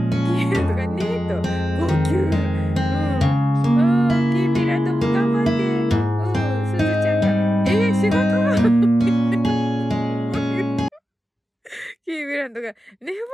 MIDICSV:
0, 0, Header, 1, 2, 480
1, 0, Start_track
1, 0, Key_signature, -4, "major"
1, 0, Tempo, 887574
1, 302, Time_signature, 6, 3, 24, 8
1, 5886, End_track
2, 0, Start_track
2, 0, Title_t, "Steel-string acoustic guitar"
2, 0, Program_c, 0, 25
2, 0, Note_on_c, 0, 46, 62
2, 0, Note_on_c, 0, 53, 49
2, 0, Note_on_c, 0, 56, 43
2, 0, Note_on_c, 0, 61, 46
2, 56, Note_off_c, 0, 61, 0
2, 63, Note_on_c, 0, 61, 53
2, 296, Note_on_c, 0, 41, 67
2, 299, Note_off_c, 0, 46, 0
2, 350, Note_off_c, 0, 61, 0
2, 540, Note_off_c, 0, 56, 0
2, 543, Note_on_c, 0, 56, 49
2, 779, Note_on_c, 0, 60, 47
2, 1017, Note_off_c, 0, 53, 0
2, 1020, Note_on_c, 0, 51, 46
2, 1253, Note_off_c, 0, 56, 0
2, 1255, Note_on_c, 0, 56, 45
2, 1487, Note_off_c, 0, 60, 0
2, 1494, Note_on_c, 0, 60, 52
2, 1735, Note_off_c, 0, 41, 0
2, 1736, Note_on_c, 0, 49, 58
2, 1785, Note_off_c, 0, 60, 0
2, 1787, Note_off_c, 0, 51, 0
2, 1967, Note_off_c, 0, 56, 0
2, 1970, Note_on_c, 0, 58, 42
2, 2216, Note_on_c, 0, 64, 46
2, 2462, Note_on_c, 0, 56, 44
2, 2699, Note_off_c, 0, 58, 0
2, 2712, Note_on_c, 0, 58, 44
2, 2944, Note_off_c, 0, 64, 0
2, 2954, Note_on_c, 0, 64, 48
2, 3187, Note_off_c, 0, 49, 0
2, 3195, Note_on_c, 0, 44, 57
2, 3240, Note_off_c, 0, 58, 0
2, 3240, Note_off_c, 0, 64, 0
2, 3432, Note_on_c, 0, 60, 42
2, 3673, Note_on_c, 0, 63, 48
2, 3903, Note_off_c, 0, 56, 0
2, 3905, Note_on_c, 0, 55, 44
2, 4137, Note_off_c, 0, 60, 0
2, 4144, Note_on_c, 0, 60, 42
2, 4382, Note_off_c, 0, 63, 0
2, 4388, Note_on_c, 0, 63, 50
2, 4634, Note_off_c, 0, 44, 0
2, 4634, Note_on_c, 0, 46, 59
2, 4675, Note_off_c, 0, 60, 0
2, 4676, Note_off_c, 0, 55, 0
2, 4677, Note_off_c, 0, 63, 0
2, 4870, Note_on_c, 0, 61, 46
2, 5109, Note_on_c, 0, 68, 45
2, 5357, Note_on_c, 0, 56, 44
2, 5583, Note_off_c, 0, 61, 0
2, 5589, Note_on_c, 0, 61, 44
2, 5830, Note_off_c, 0, 68, 0
2, 5832, Note_on_c, 0, 68, 51
2, 5886, Note_off_c, 0, 46, 0
2, 5886, Note_off_c, 0, 56, 0
2, 5886, Note_off_c, 0, 61, 0
2, 5886, Note_off_c, 0, 68, 0
2, 5886, End_track
0, 0, End_of_file